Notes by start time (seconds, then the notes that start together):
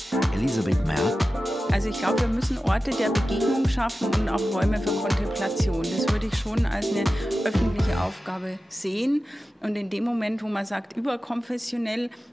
0.12 G3 C4 E4 F4 A4, closed hi-hat, cabasa
0.23 kick, clap, closed hi-hat, cabasa
0.37 cabasa
0.48 open hi-hat, cabasa
0.61 closed hi-hat, cabasa
0.72 G3 A#3 D4 F4 A4, kick, closed hi-hat, cabasa
0.86 closed hi-hat, cabasa
0.96 G3 A#3 D4 F4 A4, open hi-hat, cabasa
1.10 closed hi-hat, cabasa
1.21 kick, clap, closed hi-hat, cabasa
1.33 A#3 C4 D4 F4 A4, cabasa
1.45 open hi-hat, cabasa
1.59 cabasa
1.69 kick, closed hi-hat, cabasa
1.84 cabasa
1.94 open hi-hat, cabasa
2.07 A#3 C4 D4 F4 A4, closed hi-hat, cabasa
2.18 kick, clap, closed hi-hat, cabasa
2.32 cabasa
2.43 kick, clap, open hi-hat, cabasa
2.56 closed hi-hat, cabasa
2.67 kick, closed hi-hat, cabasa
2.81 closed hi-hat, cabasa
2.91 A#3 C#4 E4 G4 A4, open hi-hat, cabasa
3.05 A#3 C#4 E4 G4 A4, closed hi-hat, cabasa
3.16 kick, clap, closed hi-hat, cabasa
3.29 A#3 C#4 E4 G4 A#4, cabasa
3.40 A#3 C#4 E4 G4 A4, open hi-hat, cabasa
3.54 cabasa
3.65 kick, closed hi-hat, cabasa
3.79 cabasa
3.89 open hi-hat, cabasa
4.02 G3 C4 E4 F4 A4, closed hi-hat, cabasa
4.13 kick, clap, closed hi-hat, cabasa
4.28 cabasa
4.38 open hi-hat, cabasa
4.52 closed hi-hat, cabasa
4.62 G3 A#3 D4 F4 A4, kick, closed hi-hat, cabasa
4.76 closed hi-hat, cabasa
4.86 G3 A#3 D4 F4 A4, open hi-hat, cabasa
5.00 closed hi-hat, cabasa
5.11 kick, clap, closed hi-hat, cabasa
5.24 A#3 C4 D4 F4 A4, cabasa
5.35 open hi-hat, cabasa
5.49 cabasa
5.60 kick, closed hi-hat, cabasa
5.73 closed hi-hat, cabasa
5.84 open hi-hat, cabasa
5.97 A#3 C4 D4 F4 A4, closed hi-hat, cabasa
6.08 kick, clap, closed hi-hat, cabasa
6.22 closed hi-hat, cabasa
6.33 kick, clap, open hi-hat, cabasa
6.47 closed hi-hat, cabasa
6.57 kick, closed hi-hat, cabasa
6.71 closed hi-hat, cabasa
6.81 A#3 C#4 E4 G4 A4, open hi-hat, cabasa
6.95 A#3 C#4 E4 G4 A4, closed hi-hat, cabasa
7.06 kick, clap, closed hi-hat, cabasa
7.19 A#3 C#4 E4 G4 A#4, closed hi-hat, cabasa
7.30 A#3 C#4 E4 G4 A4, open hi-hat, cabasa
7.45 cabasa
7.54 F2 G3 C4 E4 F4 A4, kick, snare
7.78 F2 G3 C4 E4 F4 A4, kick, crash